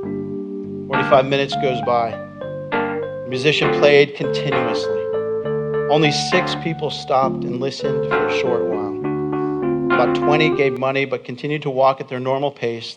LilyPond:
<<
  \new Staff \with { instrumentName = "Tine electric piano" } { \time 12/8 \key d \phrygian \tempo 4. = 67 << { g'4. r4 f''8 g''8 d''8 c''8 bes'8 c''8 g'8 | a'8 r8 <a' b' c''>8 <a' c''>8 <a' c''>8 <a' d''>8 <a' d''>8 <a' d''>8 fis''2 | r4 <a' b' c''>8 <a' c''>8 <a' c''>8 <d' fis'>8 <d' fis'>8 <d' fis'>8 <c' eis'>8 <c' eis'>8 <c' eis'>8 g'8 | } \\ { <g bes d'>1. | <fis c' eis'>8 r1 r4. | <fis c' eis'>8 r4. <fis c' eis'>8 r2. r8 | } >> }
  \new Staff \with { instrumentName = "Clean electric guitar" } { \clef bass \time 12/8 \key d \phrygian r4. <g, g bes d'>8 r2 r8 <g, g bes d'>8 r4 | <d fis c' eis'>8 r4 <d fis c' eis'>8 r2 r8 <d fis c' eis'>8 r4 | r4. <d fis c' eis'>8 r2 r8 <d fis c' eis'>8 r4 | }
  \new Staff \with { instrumentName = "Fingered electric bass" } { \clef bass \time 12/8 \key d \phrygian g,,8 r8 g,,8 d,4 d,8 g,,4 g,,8 g,,4. | d,8 r8 d,8 a,,4 a,,8 d,4 d,8 d,4. | d,8 r8 d,8 a,,4 a,,8 d,4 d,8 d,4. | }
>>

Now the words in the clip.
45 minutes goes by. The musician played continuously. Only six people stopped and listened for a short while. About 20 gave money but continued to walk at their normal pace.